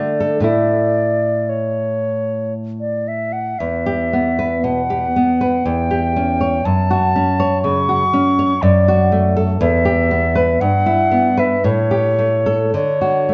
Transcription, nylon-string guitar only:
0.00 0.43 D3 soft
0.00 0.36 A3 soft
0.20 0.43 A4 soft
0.40 3.53 A2 soft
0.40 3.54 A3 soft
0.40 3.55 E4 soft
3.60 5.61 E2 soft
3.86 4.29 G4 soft
4.13 4.55 B3 soft
4.39 4.80 B4 soft
4.64 5.05 B2 soft
4.90 5.30 G4 soft
5.16 5.56 B3 soft
5.41 5.66 B4 soft
5.66 6.62 E2 soft
5.91 6.30 G4 soft
6.16 6.56 C#4 soft
6.41 6.65 C#5 soft
6.65 8.58 F#2 soft
6.91 7.30 F#4 soft
7.16 7.54 C#4 soft
7.40 7.78 C#5 soft
7.64 8.03 C#3 soft
7.89 8.27 F#4 soft
8.13 8.52 C#4 soft
8.39 8.63 C#5 soft
8.63 9.59 F#2 medium
8.88 9.27 F#4 soft
9.12 9.51 A3 soft
9.36 9.61 A4 soft
9.61 10.58 E2 medium
9.85 10.25 G4 soft
10.11 10.51 B3 soft
10.35 10.61 B4 soft
10.61 11.63 G2 medium
10.86 11.28 E4 soft
11.11 11.54 B3 soft
11.37 11.65 B4 soft
11.64 12.71 A2 medium
11.91 12.36 G4 soft
12.19 12.63 A3 soft
12.46 12.74 A4 soft
12.74 13.33 D3 soft
13.01 13.33 F#4 soft
13.29 13.33 A3 soft

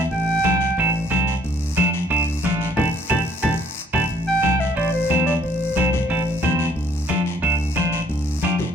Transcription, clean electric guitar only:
0.44 0.56 C4 medium
0.44 0.56 E4 medium
0.44 0.57 A4 medium
0.78 0.90 C4 medium
0.78 0.90 E4 medium
0.78 0.90 A4 medium
1.11 1.34 C4 medium
1.11 1.34 E4 medium
1.11 1.35 A4 medium
1.77 1.89 D4 medium
1.77 1.89 F4 medium
1.77 1.89 A4 medium
2.10 2.22 D4 medium
2.10 2.22 F4 medium
2.10 2.23 A4 medium
2.44 2.68 D4 medium
2.44 2.68 F4 medium
2.44 2.68 A4 medium
2.77 2.88 E4 medium
2.77 2.88 G4 medium
2.77 2.88 A4 medium
3.10 3.21 E4 medium
3.10 3.21 G4 loud
3.10 3.21 A4 medium
3.43 3.54 E4 medium
3.43 3.54 G4 medium
3.43 3.54 A4 medium
3.93 4.04 E4 medium
3.93 4.04 G4 medium
3.93 4.04 A4 medium
4.43 4.55 C4 medium
4.43 4.55 E4 medium
4.43 4.55 A4 medium
4.76 4.88 C4 medium
4.76 4.89 E4 medium
4.76 4.89 C5 medium
5.10 5.33 C4 medium
5.10 5.34 E4 medium
5.10 5.34 A4 medium
5.77 5.89 C4 medium
5.77 5.89 E4 medium
5.77 5.89 A4 medium
6.10 6.22 C4 medium
6.10 6.22 E4 medium
6.10 6.22 A4 medium
6.43 6.66 C4 medium
6.43 6.67 E4 medium
6.43 6.67 C5 medium
7.09 7.21 D4 medium
7.09 7.21 F4 medium
7.09 7.21 A4 medium
7.42 7.54 D4 medium
7.42 7.55 F4 medium
7.42 7.55 A4 medium
7.76 7.99 D4 medium
7.76 8.00 F4 medium
7.76 8.00 C5 medium
8.43 8.55 D4 medium
8.43 8.55 F4 medium
8.43 8.55 G4 medium

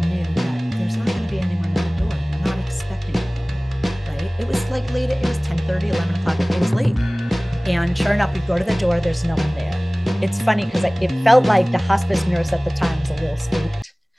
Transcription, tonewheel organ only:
0.01 0.36 E2 medium
0.36 0.71 B2 medium
0.71 1.06 A2 medium
1.06 1.18 G2 medium
1.17 1.30 E2 medium
1.29 1.41 C#2 medium
1.41 1.75 F#2 medium
1.76 2.10 E2 medium
2.11 2.45 D2 medium
2.46 2.80 B1 medium
2.80 3.14 G1 medium
3.14 3.48 A#1 medium
3.48 3.83 C2 medium
3.83 4.17 G1 medium
4.18 4.52 F1 medium
4.53 4.87 G#1 medium
4.88 5.22 C2 medium
5.22 5.56 D2 medium
5.57 5.91 D#2 medium
5.91 6.25 F#2 medium
6.26 6.60 F2 medium
6.61 6.95 A2 medium
6.96 7.29 A#2 medium
7.31 7.64 A#1 medium
7.64 7.98 C2 medium
7.99 8.33 C#2 medium
8.33 8.54 C2 medium
8.56 8.62 C2 soft
8.68 9.02 A1 medium
9.03 9.36 A#1 medium
9.36 9.70 D2 medium
9.71 10.05 F2 medium
10.06 10.40 G2 medium
10.41 10.61 A2 medium
10.63 10.70 A2 soft
10.75 10.87 G2 medium
10.87 10.99 F2 medium
10.98 11.09 E2 medium
11.10 11.44 C3 medium
11.44 11.78 A#2 medium
11.79 12.13 F2 medium
12.14 12.47 D#2 medium
12.48 12.82 C#2 medium
12.83 13.17 C2 medium
13.16 13.51 A#1 medium
13.52 13.82 G#1 medium

